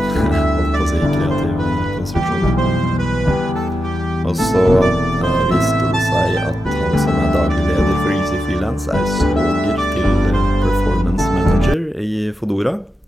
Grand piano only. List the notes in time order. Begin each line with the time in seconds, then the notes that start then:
Already playing: G1 G2 D3 G3 B3 E4
0.15 D2 D3 G3 B3 E4
0.99 G1 G2 D3 G3 B3
1.04 E4
2.15 E2 E3 G3 B3 G4
2.42 B1 B2 E3 G3 G4
3.26 E2 E3 G3 B3 G4
4.39 A1 A2 C3 A3 B3 E4
4.66 E1 E2 C3 A3 B3
4.70 E4
5.50 A1 A2 C3 A3 B3
5.54 E4
6.65 D2 D3 G3 B3 G4
6.93 D2 D3 G3 B3 G4
7.76 D2 D3 F#3 A3
7.80 F#4
8.92 G1 G2 D3 G3 B3 G4
9.17 D2 D3 G3 B3
9.22 G4
10.02 G1 G2 D3 G3 B3
10.06 G4
11.18 A1 A2 C#3 G3 A3 E4
11.44 E1 E2 C#3 G3 A3
11.48 E4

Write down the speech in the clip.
holdt på å si, kreativ eh, konstruksjon. Eh, og så uh, viste det seg at han som er daglig leder for Easy Freelance, er svoger til eh, performance manager i Fodora.